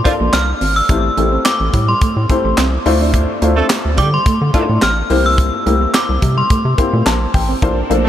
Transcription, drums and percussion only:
0.05 kick loud
0.05 closed hi-hat medium
0.33 snare loud
0.33 clap medium
0.33 closed hi-hat medium
0.61 open hi-hat medium
0.89 kick loud
0.89 closed hi-hat medium
1.18 closed hi-hat medium
1.45 snare loud
1.45 clap loud
1.45 closed hi-hat loud
1.73 kick loud
1.73 closed hi-hat medium
2.01 kick loud
2.01 closed hi-hat medium
2.29 kick medium
2.29 closed hi-hat medium
2.58 snare loud
2.58 clap loud
2.58 closed hi-hat medium
2.86 open hi-hat medium
3.14 kick loud
3.14 closed hi-hat medium
3.42 closed hi-hat medium
3.70 snare loud
3.70 clap loud
3.70 closed hi-hat loud
3.98 kick loud
3.98 closed hi-hat medium
4.26 kick loud
4.26 closed hi-hat loud
4.54 kick loud
4.54 closed hi-hat medium
4.82 snare loud
4.82 clap medium
4.82 closed hi-hat medium
5.10 open hi-hat medium
5.38 kick loud
5.38 closed hi-hat medium
5.67 closed hi-hat medium
5.94 snare loud
5.94 clap loud
5.94 closed hi-hat loud
6.22 kick loud
6.22 closed hi-hat medium
6.50 kick loud
6.50 closed hi-hat medium
6.78 kick medium
6.78 closed hi-hat medium
7.06 snare loud
7.06 clap medium
7.06 closed hi-hat medium
7.34 kick loud
7.34 open hi-hat medium
7.62 kick loud
7.62 closed hi-hat medium
7.91 closed hi-hat medium

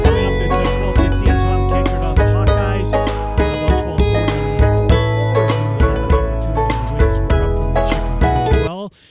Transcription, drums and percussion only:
0.04 kick loud
0.04 shaker medium
0.35 shaker medium
0.50 shaker soft
0.65 cross-stick loud
0.65 clap medium
0.65 shaker medium
0.95 kick medium
0.95 shaker soft
1.12 shaker soft
1.25 kick medium
1.25 shaker medium
1.56 shaker soft
1.71 shaker soft
1.86 cross-stick loud
1.86 clap medium
1.86 shaker medium
2.01 cross-stick soft
2.16 kick medium
2.16 shaker soft
2.47 kick loud
2.47 shaker medium
2.77 shaker medium
2.92 shaker medium
3.07 cross-stick loud
3.07 clap medium
3.07 shaker medium
3.37 kick medium
3.37 shaker soft
3.54 shaker soft
3.67 kick medium
3.67 shaker medium
3.98 kick medium
3.98 shaker soft
4.13 shaker soft
4.28 cross-stick loud
4.28 clap medium
4.28 shaker medium
4.58 kick medium
4.58 shaker soft
4.73 shaker medium
4.89 kick loud
4.89 shaker medium
5.19 shaker medium
5.35 shaker medium
5.49 cross-stick loud
5.49 clap medium
5.49 shaker medium
5.80 kick medium
5.80 shaker soft
6.09 kick medium
6.09 shaker medium
6.41 shaker soft
6.55 shaker soft
6.70 cross-stick loud
6.70 clap medium
6.70 shaker medium
6.86 cross-stick soft
7.00 kick medium
7.00 shaker soft
7.31 kick loud
7.31 shaker medium
7.61 shaker medium
7.77 shaker medium
7.91 cross-stick loud
7.91 clap medium
7.91 shaker medium
8.21 kick medium
8.21 shaker soft
8.38 shaker soft
8.52 kick medium
8.52 shaker medium

